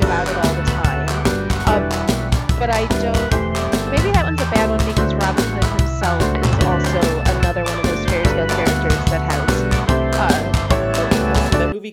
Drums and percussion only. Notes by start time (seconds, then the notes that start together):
0.02 kick, crash
0.27 clap, closed hi-hat
0.43 snare, closed hi-hat
0.68 kick, clap, closed hi-hat
0.85 kick, closed hi-hat
1.09 clap, closed hi-hat
1.25 kick, snare, closed hi-hat
1.50 kick, clap, closed hi-hat
1.59 snare
1.67 kick, closed hi-hat
1.92 clap, closed hi-hat
2.08 snare, closed hi-hat
2.32 kick, snare, clap, closed hi-hat
2.49 kick, closed hi-hat
2.74 clap, closed hi-hat
2.91 kick, snare, closed hi-hat
3.15 kick, clap, closed hi-hat
3.32 kick, closed hi-hat
3.56 clap, closed hi-hat
3.72 snare, closed hi-hat
3.97 kick, snare, clap, closed hi-hat
4.14 kick, closed hi-hat
4.39 clap, closed hi-hat
4.56 kick, snare, closed hi-hat
4.80 kick, clap, closed hi-hat
4.89 snare
4.96 kick, closed hi-hat
5.21 clap, closed hi-hat
5.37 snare, closed hi-hat
5.62 kick, snare, clap, closed hi-hat
5.79 kick, closed hi-hat
6.04 clap, closed hi-hat
6.20 kick, snare
6.44 clap, mid tom
6.53 floor tom
6.61 kick, closed hi-hat
6.85 clap, closed hi-hat
7.02 snare, closed hi-hat
7.26 kick, snare, clap, closed hi-hat
7.43 kick, closed hi-hat
7.67 clap, closed hi-hat
7.84 kick, snare, closed hi-hat
8.08 kick, clap, closed hi-hat
8.25 kick, closed hi-hat
8.50 clap, closed hi-hat
8.66 snare, closed hi-hat
8.90 kick, snare, clap, closed hi-hat
9.07 kick, closed hi-hat
9.31 clap, closed hi-hat
9.48 kick, snare, closed hi-hat
9.72 kick, clap, closed hi-hat
9.89 kick, closed hi-hat
10.13 clap, closed hi-hat
10.29 snare, closed hi-hat
10.54 kick, clap, closed hi-hat
10.71 kick, closed hi-hat
10.95 clap, closed hi-hat
11.11 kick, snare, closed hi-hat
11.35 kick, clap, closed hi-hat
11.45 snare
11.52 kick, closed hi-hat